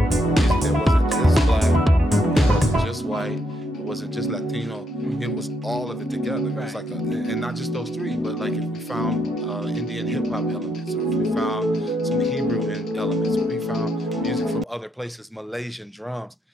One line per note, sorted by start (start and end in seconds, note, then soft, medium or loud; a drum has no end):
0.00 0.33 E3 medium
0.00 0.34 G#3 medium
0.00 0.34 B3 medium
0.00 0.34 D4 medium
0.00 0.34 F#4 medium
0.10 0.21 E1 loud
0.10 0.18 D4 medium
0.10 open hi-hat loud
0.10 low conga medium
0.24 0.34 B1 soft
0.36 0.46 B1 medium
0.36 0.46 E3 medium
0.36 0.46 G#3 medium
0.36 0.47 B3 medium
0.36 0.47 D4 medium
0.36 0.47 F#4 loud
0.36 kick loud
0.36 snare loud
0.50 0.59 B4 medium
0.50 low conga medium
0.61 0.79 D2 medium
0.61 open hi-hat medium
0.74 0.84 E4 medium
0.86 0.96 E2 medium
0.86 1.21 E3 medium
0.86 1.21 G#3 medium
0.86 1.21 B3 medium
0.86 1.21 D4 medium
0.86 0.96 E4 medium
0.86 1.22 F#4 medium
0.86 kick loud
1.11 1.21 B4 medium
1.11 cross-stick medium
1.11 open hi-hat loud
1.23 1.42 E2 medium
1.23 1.34 E3 medium
1.23 1.34 G#3 medium
1.23 1.34 B3 medium
1.23 1.28 B3 medium
1.23 1.34 D4 medium
1.23 1.34 F#4 loud
1.23 high conga medium
1.23 low conga medium
1.36 1.43 E4 medium
1.36 kick loud
1.36 snare loud
1.49 1.58 D2 loud
1.49 1.55 B4 medium
1.61 1.80 E2 loud
1.61 1.77 E3 medium
1.61 1.77 G#3 medium
1.61 1.77 B3 medium
1.61 1.77 D4 medium
1.61 1.78 F#4 medium
1.61 open hi-hat medium
1.74 1.83 E4 medium
1.74 high conga medium
1.86 2.04 E2 medium
1.86 1.96 E4 medium
1.86 kick loud
1.99 2.33 E3 medium
1.99 2.33 G#3 medium
1.99 2.34 B3 medium
1.99 2.06 B3 medium
1.99 2.34 D4 medium
1.99 2.34 F#4 medium
2.11 2.21 G#2 medium
2.11 2.18 D4 medium
2.11 open hi-hat loud
2.11 high tom medium
2.24 2.34 E2 soft
2.24 high tom medium
2.36 2.46 E2 medium
2.36 2.46 E3 medium
2.36 2.46 G#3 medium
2.36 2.46 B3 medium
2.36 2.47 D4 medium
2.36 2.47 F#4 loud
2.36 kick loud
2.36 snare loud
2.36 mid tom medium
2.49 2.58 G#2 medium
2.49 2.58 B4 medium
2.49 mid tom medium
2.49 low conga medium
2.62 2.72 E1 soft
2.62 cross-stick medium
2.62 mid tom medium
2.62 open hi-hat medium
2.62 high conga medium
2.62 low conga medium
2.74 2.83 E1 medium
2.74 2.83 E4 loud
2.74 mid tom medium
2.86 3.21 D3 medium
2.86 3.21 A3 medium
2.86 3.21 B3 medium
2.86 3.21 C#4 medium
2.86 3.22 F#4 medium
2.86 tambourine medium
3.00 tambourine soft
3.12 open hi-hat medium
3.24 3.34 D3 medium
3.24 3.34 A3 medium
3.24 3.34 B3 medium
3.24 3.34 C#4 medium
3.24 3.34 F#4 medium
3.24 tambourine medium
3.37 tambourine soft
3.50 tambourine soft
3.61 3.77 D3 medium
3.61 3.78 A3 medium
3.61 3.78 B3 medium
3.61 3.78 C#4 medium
3.61 3.78 F#4 medium
3.61 open hi-hat medium
3.74 tambourine medium
3.87 tambourine soft
3.99 4.34 D3 medium
3.99 4.34 A3 medium
3.99 4.34 B3 medium
3.99 4.34 C#4 medium
3.99 4.34 F#4 medium
3.99 tambourine soft
4.12 open hi-hat loud
4.25 tambourine medium
4.36 4.46 D3 medium
4.36 4.47 A3 medium
4.36 4.47 B3 medium
4.36 4.47 C#4 medium
4.36 4.47 F#4 loud
4.36 tambourine soft
4.50 tambourine soft
4.61 open hi-hat medium
4.75 tambourine medium
4.86 5.21 D3 medium
4.86 5.21 A3 medium
4.86 5.21 B3 medium
4.86 5.22 C#4 medium
4.86 5.22 F#4 medium
4.86 tambourine soft
5.00 tambourine soft
5.12 open hi-hat medium
5.24 5.34 D3 medium
5.24 5.34 A3 medium
5.24 5.34 B3 medium
5.24 5.34 C#4 medium
5.24 5.34 F#4 medium
5.24 tambourine medium
5.37 tambourine soft
5.50 tambourine soft
5.61 5.77 D3 medium
5.61 5.78 A3 medium
5.61 5.78 B3 medium
5.61 5.78 C#4 medium
5.61 5.78 F#4 medium
5.61 open hi-hat medium
5.75 tambourine medium
5.87 tambourine soft
5.99 6.34 D3 medium
5.99 6.34 A3 medium
5.99 6.34 B3 medium
5.99 6.34 C#4 medium
5.99 6.34 F#4 medium
5.99 tambourine soft
6.12 open hi-hat loud
6.25 tambourine medium
6.36 6.47 D3 medium
6.36 6.47 A3 medium
6.36 6.47 B3 medium
6.36 6.47 C#4 medium
6.36 6.47 F#4 medium
6.36 tambourine medium
6.50 tambourine soft
6.62 open hi-hat medium
6.75 tambourine medium
6.86 7.21 E3 medium
6.86 7.21 A3 medium
6.86 7.21 B3 medium
6.86 7.22 D4 medium
6.86 7.22 F#4 medium
6.86 tambourine soft
7.00 tambourine soft
7.12 open hi-hat loud
7.24 7.34 E3 medium
7.24 7.34 A3 medium
7.24 7.34 B3 medium
7.24 7.34 D4 medium
7.24 7.34 F#4 medium
7.24 tambourine medium
7.37 tambourine soft
7.50 tambourine soft
7.61 7.77 E3 medium
7.61 7.77 A3 medium
7.61 7.78 B3 medium
7.61 7.78 D4 medium
7.61 7.78 F#4 medium
7.61 open hi-hat medium
7.75 tambourine medium
7.87 tambourine soft
7.99 8.33 E3 medium
7.99 8.34 A3 medium
7.99 8.34 B3 medium
7.99 8.34 D4 medium
7.99 8.34 F#4 medium
7.99 tambourine soft
8.11 open hi-hat loud
8.24 tambourine medium
8.36 8.47 E3 medium
8.36 8.47 A3 medium
8.36 8.47 B3 medium
8.36 8.47 D4 medium
8.36 8.47 F#4 loud
8.36 tambourine soft
8.50 tambourine soft
8.62 open hi-hat medium
8.75 tambourine medium
8.86 9.21 E3 medium
8.86 9.21 A3 medium
8.86 9.21 B3 medium
8.86 9.22 D4 medium
8.86 9.22 F#4 medium
8.86 tambourine soft
9.00 tambourine soft
9.12 open hi-hat loud
9.24 9.34 E3 medium
9.24 9.34 A3 medium
9.24 9.34 B3 medium
9.24 9.34 D4 medium
9.24 9.34 F#4 medium
9.24 tambourine medium
9.37 tambourine soft
9.50 tambourine soft
9.61 9.77 E3 medium
9.61 9.78 A3 medium
9.61 9.78 B3 medium
9.61 9.78 D4 medium
9.61 9.78 F#4 medium
9.61 open hi-hat medium
9.75 tambourine medium
9.87 tambourine soft
9.99 10.33 E3 medium
9.99 10.34 A3 medium
9.99 10.34 B3 medium
9.99 10.34 D4 medium
9.99 10.34 F#4 medium
9.99 tambourine soft
10.12 open hi-hat loud
10.25 tambourine medium
10.36 10.46 E3 medium
10.36 10.46 A3 medium
10.36 10.47 B3 medium
10.36 10.47 D4 medium
10.36 10.47 F#4 loud
10.36 tambourine soft
10.50 tambourine soft
10.62 open hi-hat medium
10.75 tambourine medium
10.86 11.21 E3 medium
10.86 11.21 A3 medium
10.86 11.21 B3 medium
10.86 11.22 C#4 medium
10.86 11.26 F#4 medium
10.86 11.22 G#4 medium
10.86 tambourine soft
11.00 tambourine soft
11.12 open hi-hat loud
11.24 11.34 E3 medium
11.24 11.34 A3 medium
11.24 11.34 B3 medium
11.24 11.34 C#4 medium
11.24 11.34 G#4 medium
11.24 11.61 A4 loud
11.24 tambourine medium
11.37 tambourine soft
11.50 tambourine soft
11.61 11.77 E3 medium
11.61 11.77 A3 medium
11.61 11.78 B3 medium
11.61 11.78 C#4 medium
11.61 11.78 G#4 medium
11.61 11.73 A4 loud
11.61 open hi-hat medium
11.75 tambourine medium
11.87 12.38 B4 loud
11.87 tambourine soft
11.99 12.33 E3 medium
11.99 12.34 A3 medium
11.99 12.34 B3 medium
11.99 12.34 C#4 medium
11.99 12.34 G#4 medium
11.99 tambourine soft
12.11 open hi-hat loud
12.25 tambourine medium
12.36 12.46 E3 medium
12.36 12.47 A3 medium
12.36 12.47 B3 medium
12.36 12.47 C#4 medium
12.36 12.47 G#4 medium
12.36 12.86 A4 loud
12.36 tambourine soft
12.50 tambourine soft
12.61 open hi-hat medium
12.74 tambourine medium
12.86 13.21 E3 medium
12.86 13.21 A3 medium
12.86 13.21 B3 medium
12.86 13.21 C#4 medium
12.86 13.21 A4 medium
12.86 14.33 A4 loud
12.86 tambourine soft
13.00 tambourine soft
13.12 open hi-hat medium
13.23 13.34 E3 medium
13.23 13.34 A3 medium
13.23 13.34 B3 medium
13.23 13.34 C#4 medium
13.23 13.34 G#4 medium
13.23 tambourine medium
13.37 tambourine soft
13.50 tambourine soft
13.61 13.77 E3 medium
13.61 13.77 A3 medium
13.61 13.77 B3 medium
13.61 13.78 C#4 medium
13.61 13.78 G#4 medium
13.61 open hi-hat medium
13.75 tambourine medium
13.87 tambourine soft
13.98 14.33 E3 medium
13.98 14.33 A3 medium
13.98 14.33 B3 medium
13.98 14.34 C#4 medium
13.98 14.34 A4 medium
13.98 tambourine soft
14.12 open hi-hat medium
14.25 tambourine medium
14.36 14.46 E3 medium
14.36 14.46 A3 medium
14.36 14.46 B3 medium
14.36 14.47 C#4 medium
14.36 14.47 G#4 loud
14.36 tambourine soft
14.50 tambourine soft